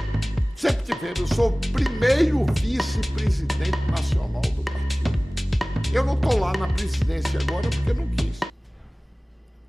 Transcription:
Already playing: detuned saw bass G#1
0.14 low bongo
0.22 detuned saw bass G#1, closed hi-hat, cabasa
0.37 kick
0.69 kick, closed hi-hat, cabasa
0.92 cross-stick
1.16 detuned saw bass F1, closed hi-hat, cabasa
1.31 closed hi-hat, low bongo
1.39 detuned saw bass F#1, kick
1.63 closed hi-hat, cabasa
1.78 kick, closed hi-hat
1.86 cross-stick
2.01 low bongo
2.09 detuned saw bass C#2, closed hi-hat, cabasa
2.48 low bongo
2.56 kick, closed hi-hat, cabasa
2.80 cross-stick
2.95 kick
3.03 closed hi-hat, cabasa
3.18 closed hi-hat
3.27 kick
3.50 cross-stick, closed hi-hat, cabasa
3.65 closed hi-hat
3.73 cross-stick
3.88 low bongo
3.97 detuned saw bass C#2, closed hi-hat, cabasa
4.12 kick
4.20 detuned saw bass A#1
4.44 detuned saw bass C#2, kick, closed hi-hat, cabasa
4.67 cross-stick
4.91 closed hi-hat, cabasa
5.05 closed hi-hat, low bongo
5.14 detuned saw bass F#1, kick
5.37 closed hi-hat, cabasa
5.53 kick, closed hi-hat
5.61 cross-stick
5.76 low bongo
5.84 detuned saw bass C#2, closed hi-hat, cabasa
6.23 low bongo
6.31 kick, closed hi-hat, cabasa
6.54 cross-stick
6.70 kick
6.78 closed hi-hat, cabasa
6.94 closed hi-hat
7.02 kick
7.25 cross-stick, closed hi-hat, cabasa
7.40 closed hi-hat
7.48 cross-stick
7.63 closed hi-hat, low bongo
7.72 detuned saw bass C#2, closed hi-hat, cabasa
7.87 kick
7.95 detuned saw bass A#1
8.18 kick, closed hi-hat, low bongo, cabasa
8.42 cross-stick

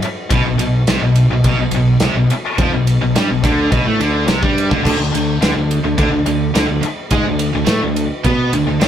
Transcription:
0.02 muted fingered electric bass stroke, muted distorted electric guitar stroke, ride
0.30 fingered electric bass B1, distorted electric guitar B2, kick, ride
0.45 fingered electric bass B1, distorted electric guitar B2
0.59 fingered electric bass B1, distorted electric guitar B2, ride
0.87 fingered electric bass C2, distorted electric guitar C3, snare, ride
1.02 fingered electric bass B1, distorted electric guitar B2
1.16 ride
1.29 fingered electric bass B1, distorted electric guitar B2
1.44 fingered electric bass B1, distorted electric guitar B2, kick, ride
1.59 fingered electric bass B1, distorted electric guitar B2
1.71 fingered electric bass B1, ride
1.76 distorted electric guitar B2
2.00 fingered electric bass C2, snare, ride
2.04 distorted electric guitar C3
2.14 fingered electric bass B1, distorted electric guitar B2
2.30 muted distorted electric guitar stroke, ride
2.58 fingered electric bass F2, distorted electric guitar F3, kick, ride
2.73 fingered electric bass B1, distorted electric guitar B2
2.87 ride
3.02 fingered electric bass B1, distorted electric guitar B2
3.16 fingered electric bass G2, distorted electric guitar G3, snare, ride
3.30 fingered electric bass B1, distorted electric guitar B2
3.43 fingered electric bass D2, distorted electric guitar D3, kick, ride
3.72 fingered electric bass B1, distorted electric guitar B2, kick, ride
3.87 fingered electric bass A2, distorted electric guitar A3
4.00 fingered electric bass D2, distorted electric guitar D3, ride
4.28 fingered electric bass C2, distorted electric guitar C3, snare, ride
4.42 fingered electric bass G2, distorted electric guitar G3, kick
4.58 ride
4.69 fingered electric bass D2, distorted electric guitar D3, kick
4.84 fingered electric bass D2, distorted electric guitar D3, kick, crash
4.98 fingered electric bass D2, distorted electric guitar D3
5.14 fingered electric bass D2, distorted electric guitar D3, ride
5.42 fingered electric bass D2, distorted electric guitar D3, snare, ride
5.56 fingered electric bass D2, distorted electric guitar D3
5.71 ride
5.84 fingered electric bass D2, distorted electric guitar D3
5.98 fingered electric bass D2, distorted electric guitar D3, kick, ride
6.11 fingered electric bass D2, distorted electric guitar D3
6.26 fingered electric bass D2, distorted electric guitar D3, ride
6.54 fingered electric bass D2, distorted electric guitar D3, snare, ride
6.67 fingered electric bass D2, distorted electric guitar D3
6.81 muted distorted electric guitar stroke, muted fingered electric bass stroke, ride
7.11 fingered electric bass G#2, distorted electric guitar G#3, kick, ride
7.25 fingered electric bass D2, distorted electric guitar D3
7.39 ride
7.53 fingered electric bass D2, distorted electric guitar D3
7.65 fingered electric bass A2, distorted electric guitar A3, snare, ride
7.70 distorted electric guitar A3
7.81 fingered electric bass D2, distorted electric guitar D3
7.96 ride
8.24 fingered electric bass B2, distorted electric guitar B3, kick, ride
8.53 fingered electric bass D2, distorted electric guitar D3, ride
8.67 fingered electric bass D2, distorted electric guitar D3
8.80 fingered electric bass D2, distorted electric guitar D3, snare, ride

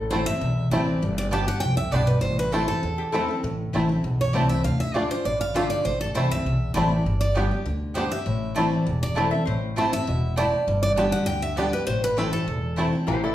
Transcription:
Already playing: upright bass A1, steel-string acoustic guitar A2
0.10 steel-string acoustic guitar E3 A3 C4 E4 C5, five-string banjo A3 E4, mandolin C4 E4 C5 A5
0.26 steel-string acoustic guitar C4 E4 E5
0.41 upright bass B1, steel-string acoustic guitar E2
0.71 upright bass A1, steel-string acoustic guitar E3 A3 C4 E4 D5, five-string banjo A3 E4, mandolin C4 E4 C5 A5
1.02 upright bass G1, steel-string acoustic guitar G2
1.18 steel-string acoustic guitar D5
1.31 steel-string acoustic guitar D3 G3 B3 G4 A5, mandolin B3 G4 D5 G5, five-string banjo B3 D4 G4
1.47 steel-string acoustic guitar B3 G4 F#5
1.60 upright bass C2, steel-string acoustic guitar F2 G5
1.77 steel-string acoustic guitar E5
1.91 upright bass B1, steel-string acoustic guitar G2 D5, mandolin B3 G4 D5 G5, five-string banjo B3 D4 G4
2.07 steel-string acoustic guitar B4
2.21 upright bass A1, steel-string acoustic guitar A2 C5
2.39 steel-string acoustic guitar B4
2.52 steel-string acoustic guitar E3 A3 C4 E4 A4, five-string banjo A3 E4, mandolin C4 E4 C5 A5
2.68 steel-string acoustic guitar A4
2.83 steel-string acoustic guitar E2, upright bass E2
2.98 resonator guitar played with a steel bar G4
3.12 steel-string acoustic guitar E3 A3 C4 E4, five-string banjo A3 E4, mandolin C4 E4 C5 A5, resonator guitar played with a steel bar A4
3.28 steel-string acoustic guitar C4 E4
3.43 upright bass A1, steel-string acoustic guitar A2
3.73 upright bass A1, steel-string acoustic guitar E3 A3 C4 E4, five-string banjo A3 E4, mandolin C4 E4 C5 A5
3.89 steel-string acoustic guitar C4 E4
4.04 upright bass B1, steel-string acoustic guitar E2
4.21 steel-string acoustic guitar C#5
4.33 upright bass C2, steel-string acoustic guitar E3 A3 C4 E4 D5, five-string banjo A3 E4, mandolin C4 E4 C5 A5
4.49 steel-string acoustic guitar E5
4.64 upright bass D2, steel-string acoustic guitar D3 F5
4.80 steel-string acoustic guitar E5
4.94 steel-string acoustic guitar D3 A3 D4 F4 D5, mandolin A3 F4 D5 A5, five-string banjo A3 D4 F4
5.10 steel-string acoustic guitar D4 F4 C5
5.25 upright bass A1, steel-string acoustic guitar A2 D5
5.41 steel-string acoustic guitar F5
5.54 steel-string acoustic guitar D3 A3 D4 F4 E5, mandolin A3 F4 D5 A5, five-string banjo A3 D4 F4
5.70 steel-string acoustic guitar D5
5.85 upright bass A1, steel-string acoustic guitar A2 C5
6.01 steel-string acoustic guitar A4
6.14 upright bass C2, steel-string acoustic guitar E3 A3 C4 E4 C5, five-string banjo A3 E4, mandolin C4 E4 C5 A5
6.31 steel-string acoustic guitar C4 E4 E5
6.45 upright bass B1, steel-string acoustic guitar E2
6.74 upright bass A1, steel-string acoustic guitar E3 A3 C4 E4 D5, five-string banjo A3 E4, mandolin C4 E4 C5 A5
6.91 steel-string acoustic guitar C4 E4
7.05 upright bass G1, steel-string acoustic guitar G2
7.21 steel-string acoustic guitar D5
7.34 steel-string acoustic guitar D3 G3 B3 G4, mandolin B3 G4 D5 G5, five-string banjo B3 D4 G4
7.51 steel-string acoustic guitar B3 G4
7.66 upright bass D2, steel-string acoustic guitar D3
7.94 steel-string acoustic guitar D3 G3 B3 G4 C5, mandolin B3 G4 D5 G5, five-string banjo B3 D4 G4
8.11 steel-string acoustic guitar B3 G4 E5
8.26 upright bass A1, steel-string acoustic guitar A2
8.55 steel-string acoustic guitar E3 A3 C4 E4 D5, five-string banjo A3 E4, mandolin C4 E4 C5 A5
8.87 upright bass E1, steel-string acoustic guitar E2
9.03 steel-string acoustic guitar D5
9.15 steel-string acoustic guitar E3 A3 C4 E4, five-string banjo A3 E4, mandolin C4 E4 C5 A5, resonator guitar played with a steel bar A4
9.31 steel-string acoustic guitar C4 E4, resonator guitar played with a steel bar E5
9.45 upright bass A1, steel-string acoustic guitar A2, resonator guitar played with a steel bar C5
9.76 steel-string acoustic guitar E3 A3 C4 E4 C5, five-string banjo A3 E4, mandolin C4 E4 C5 A5
9.92 steel-string acoustic guitar C4 E4 E5
10.07 upright bass E1, steel-string acoustic guitar B2
10.36 steel-string acoustic guitar A2 D5, five-string banjo A3 E4, mandolin C4 E4 C5 A5
10.67 upright bass G1, steel-string acoustic guitar G2
10.83 steel-string acoustic guitar D5
10.96 steel-string acoustic guitar D3 G3 B3 G4 A5, mandolin B3 G4 D5 G5, five-string banjo B3 D4 G4
11.12 steel-string acoustic guitar F#5
11.26 upright bass D2, steel-string acoustic guitar D3 G5
11.42 steel-string acoustic guitar E5
11.56 steel-string acoustic guitar D3 G3 B3 G4 D5, mandolin B3 G4 D5 G5, five-string banjo B3 D4 G4
11.73 steel-string acoustic guitar B3 G4 B4
11.87 upright bass A1, steel-string acoustic guitar A2 C5
12.04 steel-string acoustic guitar B4
12.17 steel-string acoustic guitar E3 A3 C4 E4 A4, five-string banjo A3 E4, mandolin C4 E4 C5 A5
12.33 steel-string acoustic guitar A4
12.47 upright bass E1
12.76 steel-string acoustic guitar E3 A3 C4 E4, five-string banjo A3 E4, mandolin C4 E4 C5 A5
12.93 steel-string acoustic guitar C4 E4
13.07 upright bass A1, steel-string acoustic guitar A2, five-string banjo E3, resonator guitar played with a steel bar G4 C5
13.24 five-string banjo E4, resonator guitar played with a steel bar A4 D5

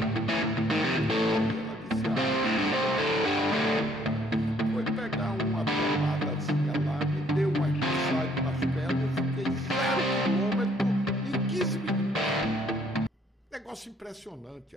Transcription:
0.02 overdriven electric guitar D2 A2
0.16 overdriven electric guitar D2 A2
0.28 overdriven electric guitar A2 E3
0.43 overdriven electric guitar D2 A2
0.57 overdriven electric guitar D2 A2
0.70 overdriven electric guitar G#2 D#3
0.84 overdriven electric guitar F2 C3
0.97 overdriven electric guitar D2 A2
1.10 overdriven electric guitar A2 E3 A3
1.35 overdriven electric guitar D2 A2
1.50 muted overdriven electric guitar stroke
1.91 overdriven electric guitar D2 A2
2.05 overdriven electric guitar D2 A2
2.17 overdriven electric guitar C3 G3 C4
2.44 overdriven electric guitar D2 A2
2.58 overdriven electric guitar G2 D3
2.73 overdriven electric guitar C3 G3 C4
2.97 overdriven electric guitar D2 A2 D3
3.25 overdriven electric guitar G2 D3 G3
3.51 overdriven electric guitar D2 A2 D3
3.78 overdriven electric guitar D2 A2
4.06 overdriven electric guitar D2 A2
4.32 overdriven electric guitar D2 A2
4.59 overdriven electric guitar D2 A2
4.86 overdriven electric guitar D2 A2
5.13 overdriven electric guitar D2 A2
5.40 overdriven electric guitar D2 A2
5.67 overdriven electric guitar G2 D3 G3
5.94 overdriven electric guitar G2 D3
6.22 overdriven electric guitar G2 D3
6.49 overdriven electric guitar G2 D3
6.75 overdriven electric guitar G2 D3
7.02 overdriven electric guitar G2 D3
7.29 overdriven electric guitar G2 D3
7.55 overdriven electric guitar G2 D3
7.82 overdriven electric guitar F2 C3 F3
8.10 overdriven electric guitar F2 C3
8.37 overdriven electric guitar F2 C3
8.62 overdriven electric guitar F2 C3
8.89 overdriven electric guitar F2 C3
9.17 overdriven electric guitar F2 C3
9.45 overdriven electric guitar F2 C3
9.70 overdriven electric guitar C3 G3 C4
9.99 overdriven electric guitar C3 G3 C4
10.25 overdriven electric guitar C3 G3
10.52 overdriven electric guitar C3 G3
10.80 overdriven electric guitar C3 G3
11.07 overdriven electric guitar C3 G3
11.33 overdriven electric guitar C3 G3
11.61 overdriven electric guitar C3 G3
11.88 overdriven electric guitar C3 G3
12.15 overdriven electric guitar D2 A2 D3
12.42 overdriven electric guitar D2 A2
12.69 overdriven electric guitar D2 A2
12.96 overdriven electric guitar D2 A2

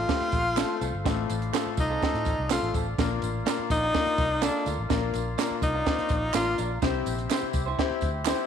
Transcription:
Already playing: tenor saxophone F4, tonewheel organ F4 A4 C5 F5
0.08 grand piano A3 C4 F4 G4, kick, snare, closed hi-hat, tambourine
0.21 muted fingered electric bass stroke, snare
0.32 fingered electric bass A#1, kick, closed hi-hat, tambourine
0.56 grand piano A3 C4 F4 A4, clean electric guitar C4 F4 A4, snare, clap, closed hi-hat, tambourine
0.81 fingered electric bass C2, clean electric guitar C4 F4 A4, closed hi-hat, tambourine
0.93 fingered electric bass G1
1.04 fingered electric bass A1, grand piano A2 A3 C4 F4 A4, tonewheel organ D5, kick, snare, closed hi-hat, tambourine
1.30 fingered electric bass A1, closed hi-hat, tambourine
1.42 closed hi-hat
1.53 grand piano A3 C4 F4 A4, clean electric guitar C4 F4 A4, snare, clap, closed hi-hat, tambourine
1.66 muted fingered electric bass stroke
1.77 fingered electric bass C2, tenor saxophone D#4, kick, closed hi-hat, tambourine
1.90 clean electric guitar C4 F4 A4
2.01 grand piano A3 C4 F4 A4, kick, snare, closed hi-hat, tambourine
2.14 fingered electric bass A2, snare, closed hi-hat
2.25 fingered electric bass A1, kick, closed hi-hat, tambourine
2.38 fingered electric bass C2
2.50 grand piano A3 C4 F4 A4, clean electric guitar C4 F4 A4, tenor saxophone F4, snare, clap, closed hi-hat, tambourine
2.62 fingered electric bass A1
2.74 fingered electric bass A1, clean electric guitar C4 F4 A4, kick, closed hi-hat, tambourine
2.98 fingered electric bass A#1, grand piano A#2 A#3 D4 F4 A#4, tonewheel organ A#4 F5, kick, snare, closed hi-hat, tambourine
3.22 fingered electric bass A1, closed hi-hat, tambourine
3.46 grand piano A#3 D4 F4 A#4, clean electric guitar D4 F4 A#4, snare, clap, closed hi-hat, tambourine
3.59 muted fingered electric bass stroke
3.70 fingered electric bass A#1, tenor saxophone D#4, kick, closed hi-hat, tambourine
3.82 clean electric guitar D4 F4 A#4
3.94 grand piano A#3 D4 F4 A#4, kick, snare, closed hi-hat, tambourine
4.07 muted fingered electric bass stroke, snare, closed hi-hat
4.18 fingered electric bass C2, kick, closed hi-hat, tambourine
4.42 grand piano A#3 D4 F4 A4, clean electric guitar D4 F4 A#4, tenor saxophone D4, snare, clap, closed hi-hat, tambourine
4.66 fingered electric bass D2, clean electric guitar D4 F4 A#4, closed hi-hat, tambourine
4.79 fingered electric bass A1
4.89 fingered electric bass A#1, grand piano A#2 A#3 D4 F4 A#4, kick, snare, closed hi-hat, tambourine
5.14 fingered electric bass A#1, closed hi-hat, tambourine
5.38 grand piano A#3 D4 F4 A#4, clean electric guitar D4 F4 A#4, snare, clap, closed hi-hat, tambourine
5.51 muted fingered electric bass stroke
5.62 fingered electric bass C2, tenor saxophone D#4, kick, closed hi-hat, tambourine
5.74 clean electric guitar D4 F4 A#4
5.86 grand piano A#3 D4 F4 C5, kick, snare, closed hi-hat, tambourine
5.99 muted fingered electric bass stroke, snare, closed hi-hat
6.09 fingered electric bass A#1, kick, closed hi-hat, tambourine
6.34 fingered electric bass A1, grand piano A#3 D4 F4 A#4, clean electric guitar D4 F4 A#4, tenor saxophone F4, snare, clap, closed hi-hat, tambourine
6.58 fingered electric bass A#1, clean electric guitar D4 F4 A#4, closed hi-hat, tambourine
6.82 fingered electric bass C2, grand piano C3 C4 E4 G4 C5, tonewheel organ E4 G4 C5 E5, kick, snare, closed hi-hat, tambourine
7.06 fingered electric bass A#1, closed hi-hat, tambourine
7.19 closed hi-hat
7.30 grand piano C4 E4 G4 C5, clean electric guitar E4 G4 C5, snare, clap, closed hi-hat, tambourine
7.43 muted fingered electric bass stroke
7.53 fingered electric bass C2, kick, closed hi-hat, tambourine
7.66 clean electric guitar E4 G4 C5
7.78 grand piano C4 E4 G4 C5, kick, snare, closed hi-hat
7.90 muted fingered electric bass stroke, snare
8.01 fingered electric bass D2, kick, closed hi-hat, tambourine
8.25 grand piano C4 E4 G4 C5, clean electric guitar E4 G4 C5, snare, clap, closed hi-hat, tambourine

